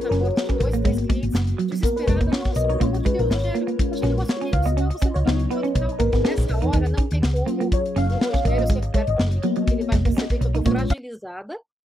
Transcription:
Already playing: fm electric piano F#3 C#4 F4 G#4 A#4 B4 C#5
0.01 closed hi-hat
0.09 fingered electric bass F#1, clean electric guitar C#4, fm electric piano A#4, snare, closed hi-hat
0.23 fm electric piano F#4, closed hi-hat
0.37 snare
0.49 clean electric guitar C#4, kick, closed hi-hat
0.60 fingered electric bass A1, muted clean electric guitar stroke, kick, closed hi-hat
0.73 clean electric guitar A#3, closed hi-hat
0.84 fingered electric bass G#1, clean electric guitar G#3, fm electric piano A#3 B3 F#4, kick, closed hi-hat
0.98 muted clean electric guitar stroke, closed hi-hat
1.09 clean electric guitar G#3, kick, closed hi-hat
1.23 fingered electric bass G#1, closed hi-hat
1.33 fingered electric bass F#1, muted clean electric guitar stroke, snare
1.47 closed hi-hat
1.58 clean electric guitar F#3, closed hi-hat
1.72 clean electric guitar F#3, closed hi-hat
1.82 fm electric piano A#3 B3 F#4 A#4, muted clean electric guitar stroke, kick, closed hi-hat
1.96 fm electric piano B4, closed hi-hat
2.07 fingered electric bass F1, clean electric guitar G#3, fm electric piano C#5, kick, closed hi-hat
2.21 clean electric guitar A#3, kick, closed hi-hat
2.32 clean electric guitar C#4, snare
2.44 kick, snare, closed hi-hat
2.56 fingered electric bass B1, fm electric piano D#5, muted clean electric guitar stroke, closed hi-hat
2.69 clean electric guitar D#4, fm electric piano C#5, closed hi-hat
2.80 fingered electric bass A#1, fm electric piano G#3 C#4 F4, clean electric guitar A#3, kick, closed hi-hat
2.94 muted clean electric guitar stroke, closed hi-hat
3.05 clean electric guitar G#3, fm electric piano B4, kick, closed hi-hat
3.19 fingered electric bass A#1, fm electric piano A#4, closed hi-hat
3.30 fingered electric bass G#1, muted clean electric guitar stroke, snare
3.44 closed hi-hat
3.55 clean electric guitar A#3, closed hi-hat
3.67 clean electric guitar A#3, closed hi-hat
3.78 fm electric piano G#3 C#4 F4, kick, closed hi-hat
3.93 closed hi-hat
4.03 fingered electric bass A#1, clean electric guitar C#4, snare, closed hi-hat
4.18 snare, closed hi-hat
4.29 fm electric piano C#5, snare
4.41 clean electric guitar C#4, closed hi-hat
4.53 fingered electric bass C#2, fm electric piano F5, muted clean electric guitar stroke, kick, closed hi-hat
4.65 clean electric guitar B3, fm electric piano D#5, closed hi-hat
4.77 clean electric guitar C#4, closed hi-hat
4.90 muted clean electric guitar stroke, closed hi-hat
5.02 clean electric guitar C#4, kick, closed hi-hat
5.14 fingered electric bass C#2, fm electric piano C#5, closed hi-hat
5.25 fingered electric bass C#2, fm electric piano F#3 B3 D#4, muted clean electric guitar stroke, snare
5.39 closed hi-hat
5.50 clean electric guitar B3, fm electric piano B4, closed hi-hat
5.63 clean electric guitar C#4, closed hi-hat
5.75 fingered electric bass B1, muted clean electric guitar stroke, kick, closed hi-hat
5.89 closed hi-hat
5.99 fingered electric bass G#1, clean electric guitar A#3, fm electric piano A#4, kick, closed hi-hat
6.12 fingered electric bass G#1, clean electric guitar B3, fm electric piano G#4, kick, snare, closed hi-hat
6.25 clean electric guitar C#4, snare
6.37 fingered electric bass A#1, kick, snare, closed hi-hat
6.48 fingered electric bass B1, muted clean electric guitar stroke, open hi-hat
6.62 fingered electric bass E2, clean electric guitar D#4, closed hi-hat
6.73 fingered electric bass D#2, clean electric guitar D#4, kick, closed hi-hat
6.86 muted clean electric guitar stroke, closed hi-hat
6.97 clean electric guitar C#4, kick, closed hi-hat
7.11 fingered electric bass D#2, closed hi-hat
7.22 fingered electric bass C#2, muted clean electric guitar stroke, snare
7.36 closed hi-hat
7.46 fm electric piano F#3 C#4 F4, clean electric guitar A#3, closed hi-hat
7.60 clean electric guitar A#3, closed hi-hat
7.72 fm electric piano C#5, kick, closed hi-hat
7.86 closed hi-hat
7.96 fingered electric bass F#1, clean electric guitar C#4, fm electric piano F5, snare, closed hi-hat
8.10 snare, closed hi-hat
8.21 snare
8.33 clean electric guitar C#4, kick, snare, closed hi-hat
8.45 fingered electric bass A1, fm electric piano D#5, muted clean electric guitar stroke, kick, closed hi-hat
8.58 clean electric guitar A#3, closed hi-hat
8.70 fingered electric bass G#1, clean electric guitar G#3, kick, closed hi-hat
8.83 muted clean electric guitar stroke, closed hi-hat
8.94 clean electric guitar G#3, fm electric piano C#5, kick, closed hi-hat
9.07 fingered electric bass G#1, fm electric piano D#5, closed hi-hat
9.18 fingered electric bass F#1, muted clean electric guitar stroke, snare
9.32 closed hi-hat
9.43 clean electric guitar F#3, fm electric piano A#3 B3 F#4, closed hi-hat
9.56 clean electric guitar F#3, closed hi-hat
9.67 muted clean electric guitar stroke, kick, closed hi-hat
9.81 closed hi-hat
9.92 fingered electric bass F1, clean electric guitar G#3, kick, snare, closed hi-hat
10.05 clean electric guitar A#3, kick, closed hi-hat
10.17 clean electric guitar C#4, snare
10.30 kick, closed hi-hat
10.41 fingered electric bass B1, muted clean electric guitar stroke, closed hi-hat
10.55 clean electric guitar D#4, closed hi-hat
10.64 fingered electric bass A#1, fm electric piano G#3 C#4 F4 C#5, clean electric guitar A#3, kick, closed hi-hat
10.79 muted clean electric guitar stroke, closed hi-hat
10.90 clean electric guitar C#4, fm electric piano F5, kick, closed hi-hat

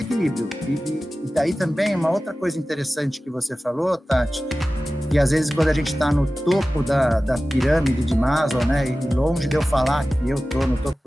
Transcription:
0.02 high conga, shaker
0.11 synth keys F4 G4 A#4, muted conga, shaker
0.25 marimba D4, high conga, shaker
0.36 marimba C4, shaker
0.51 marimba C5, finger snap, muted conga, shaker
0.61 marimba F4, high conga, low conga, shaker
0.76 marimba C5, muted conga, shaker
0.86 marimba A3, shaker
1.01 muted conga, high conga, shaker
1.11 marimba D4, shaker
1.27 shaker
1.36 marimba A3, muted conga, low conga, shaker
1.51 high conga, shaker
1.61 muted conga, shaker
1.76 marimba D4, shaker
1.86 marimba C4, finger snap, muted conga, shaker
2.01 marimba C5, shaker
4.11 analog synth bass D2, synth keys D4 F4 C5, kalimba D5, kick, muted conga, shaker
4.26 marimba D4, shaker
4.36 marimba C4, kalimba C5, shaker
4.51 analog synth bass D2, synth keys D4 F4 C5, marimba C5, finger snap, muted conga, high conga, shaker
4.60 marimba F4, kick, clap, low conga, shaker
4.76 marimba C5, high conga, shaker
4.86 analog synth bass D2, marimba A3, muted conga, shaker
5.02 shaker
5.11 marimba D4, kalimba A4, kick, high conga, shaker
5.26 muted conga, shaker
5.36 analog synth bass D2, marimba A3, low conga, shaker
5.51 finger snap, low conga, shaker
5.61 kick, clap, muted conga, shaker
5.75 analog synth bass D2, marimba D4, high conga, shaker
5.86 marimba C4, kalimba C5, finger snap, low conga, shaker
6.01 marimba C5, shaker
6.11 analog synth bass D2, synth keys D4 F4 C5, marimba F4, kick, muted conga, shaker
6.26 marimba C5, shaker
6.36 marimba A3, kalimba C5, shaker
6.51 analog synth bass D2, synth keys D4 F4 C5, finger snap, muted conga, high conga, shaker
6.61 kalimba D5, kick, clap, low conga, shaker
6.75 high conga, shaker
6.86 analog synth bass D2, marimba A3, muted conga, shaker
7.02 shaker
7.11 kick, low conga, shaker
7.26 marimba D4, muted conga, shaker
7.36 analog synth bass D2, marimba C4, high conga, shaker
7.51 marimba C5, finger snap, shaker
7.61 kick, clap, muted conga, shaker
7.75 analog synth bass D2, marimba C5, low conga, shaker
7.86 marimba A3, finger snap, high conga, shaker
8.01 shaker
8.11 analog synth bass C2, synth keys C4 E4 A#4, marimba D4, kalimba E5, kick, muted conga, shaker
8.26 shaker
8.36 marimba A3, kalimba D5, shaker
8.51 analog synth bass C2, synth keys C4 E4 A#4, finger snap, muted conga, high conga, shaker
8.61 kick, clap, low conga, shaker
8.76 marimba D4, high conga, shaker
8.86 analog synth bass C2, marimba C4, muted conga, shaker
9.01 marimba C5, shaker
9.11 kalimba C5, kick, high conga, shaker
9.26 marimba C5, muted conga, shaker
9.36 analog synth bass C2, marimba A3, kalimba A#4, low conga, shaker
9.51 finger snap, low conga, shaker
9.61 kick, clap, muted conga, shaker
9.76 analog synth bass C2, high conga, shaker
9.86 marimba A3, kalimba C5, finger snap, low conga, shaker
10.02 shaker
10.11 analog synth bass C2, synth keys C4 E4 A#4, kick, muted conga, shaker
10.26 marimba D4, shaker
10.36 marimba C4, shaker
10.51 analog synth bass C2, synth keys C4 E4 A#4, marimba C5, finger snap, muted conga, high conga, shaker
10.61 marimba E4, kick, clap, low conga, shaker
10.76 marimba C5, high conga, shaker
10.86 analog synth bass C2, marimba A3, muted conga, shaker

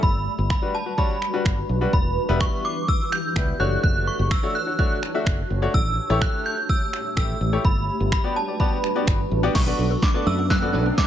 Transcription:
Already playing: ambient pad G3
0.03 fingered electric bass G1, ambient pad D4 F#4 B4, synth bell B5, kick
0.38 fingered electric bass G1
0.50 synth bell B5, finger snap, kick
0.62 grand piano G3 D4 F#4 B4
0.75 synth bell A5
0.86 grand piano F#4 B4
0.98 grand piano G3 D4 F#4 C#5, synth bell B5, kick
1.22 finger snap
1.33 grand piano G3 D4 F#4 B4
1.45 fingered electric bass G1, finger snap, kick
1.69 fingered electric bass B1
1.81 grand piano G3 D4 F#4 B4
1.93 fingered electric bass E1, ambient pad E3 E4 G4, synth bell B5, kick
2.29 fingered electric bass E1, grand piano G3 B3 E4 B4
2.40 synth bell C#6, finger snap, kick
2.65 synth bell D6
2.88 synth bell E6, kick
3.12 synth bell G6, finger snap
3.36 fingered electric bass C#2, grand piano G3 B3 E4 B4, finger snap, kick
3.60 fingered electric bass F#1, grand piano A3 D4 F#4 C#5, ambient pad D4 F#4 C#5, synth bell F#6
3.83 fingered electric bass F#1, synth bell F#6, kick
4.07 synth bell C#6
4.19 fingered electric bass F#1
4.31 synth bell E6, finger snap, kick
4.43 grand piano A3 D4 F#4 C#5
4.55 synth bell F#6
4.67 grand piano F#4 C#5
4.79 grand piano A3 D4 F#4 C#5, synth bell F#6, kick
5.03 finger snap
5.14 grand piano A3 D4 F#4 E5
5.26 fingered electric bass F#1, finger snap, kick
5.50 fingered electric bass F#1
5.62 grand piano A3 D4 F#4 C#5
5.74 fingered electric bass A1, ambient pad A3 G4, synth bell E6, kick
6.10 fingered electric bass A1, grand piano A3 E4 G4 C#5
6.21 synth bell F#6, finger snap, kick
6.46 synth bell G6
6.69 synth bell E6, kick
6.93 finger snap
7.17 fingered electric bass A1, grand piano A3 E4 G4 E5, synth bell E6, finger snap, kick
7.41 fingered electric bass A1
7.53 grand piano A3 E4 G4 C#5
7.65 fingered electric bass G1, ambient pad G3 D4 F#4 B4, synth bell B5, kick
8.00 fingered electric bass G1
8.12 synth bell B5, finger snap, kick
8.24 grand piano B3 F#4 G4 D5
8.36 synth bell A5
8.48 grand piano G4 D5
8.60 grand piano B3 F#4 G4 D5, synth bell B5, kick
8.84 finger snap
8.95 grand piano B3 F#4 G4 D5
9.07 fingered electric bass G1, finger snap, kick
9.31 fingered electric bass A1
9.43 grand piano B3 F#4 G4 D5
9.55 fingered electric bass B1, synth arpeggio sound A3, ambient pad A3 B3 D4, synth bell C#6, muted clean electric guitar stroke, kick, snare, crash, riser
9.66 grand piano B3 F#4 A4 D5, synth arpeggio sound B3, clean electric guitar D4 A4 B4
9.78 fingered electric bass B1, clean electric guitar D4 A4 B4, synth arpeggio sound D4
9.90 synth arpeggio sound A4, muted clean electric guitar stroke
10.02 synth arpeggio sound D4, synth bell D6, kick, snare
10.14 grand piano B3 F#4 A4 D5, synth arpeggio sound B3, clean electric guitar D4 A4 B4
10.26 fingered electric bass F#2, synth arpeggio sound A3, clean electric guitar D4 A4 B4, synth bell E6
10.38 synth arpeggio sound B3, muted clean electric guitar stroke
10.50 synth arpeggio sound D4, synth bell F#6, kick, snare
10.62 grand piano B3 F#4 A4 D5, synth arpeggio sound A4, muted clean electric guitar stroke
10.73 fingered electric bass B1, clean electric guitar D4 A4 B4, synth arpeggio sound D4
10.85 synth arpeggio sound B3, muted clean electric guitar stroke
10.98 synth arpeggio sound A3, synth bell D6, kick, snare

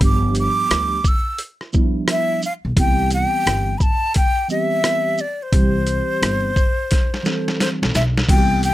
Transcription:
0.00 upright bass G1, tine electric piano F3 G3 B3 D4 G4, kick, closed hi-hat
0.04 flute D6
0.35 closed hi-hat, shaker
0.40 flute D6
0.71 upright bass D2, cross-stick, closed hi-hat
1.04 flute E6, kick, shaker
1.38 closed hi-hat
1.61 cross-stick
1.72 tine electric piano F3 G3 B3 D4 E4, kick, shaker
2.08 flute E5, cross-stick, closed hi-hat
2.42 flute F5, shaker
2.65 upright bass B1
2.76 upright bass C2, tine electric piano E3 G3 B3 C4 G4, flute G5, kick, closed hi-hat
3.11 flute G5, closed hi-hat, shaker
3.46 upright bass G1, cross-stick, closed hi-hat
3.78 flute B5, kick, shaker
3.82 flute A5
4.14 flute G5, kick, closed hi-hat
4.48 tine electric piano E3 G3 B3 C4 G4, flute E5, shaker
4.84 cross-stick, closed hi-hat
5.18 flute D5, shaker
5.42 flute C5
5.52 upright bass C2, tine electric piano E3 G3 C4 G4, kick, closed hi-hat
5.87 closed hi-hat, shaker
6.22 upright bass G1, cross-stick, closed hi-hat
6.56 kick, shaker
6.91 kick, snare, closed hi-hat
7.14 snare
7.23 tine electric piano E3 G3 C4 A4, snare, shaker
7.48 snare
7.60 flute C5, snare, closed hi-hat
7.82 upright bass B1, snare
7.94 upright bass B1, flute E5, snare, shaker
8.18 snare
8.27 upright bass C2, tine electric piano E3 G3 B3 C4 F#4, flute G5, kick, closed hi-hat, crash
8.36 tine electric piano G4
8.63 flute G5, closed hi-hat, shaker

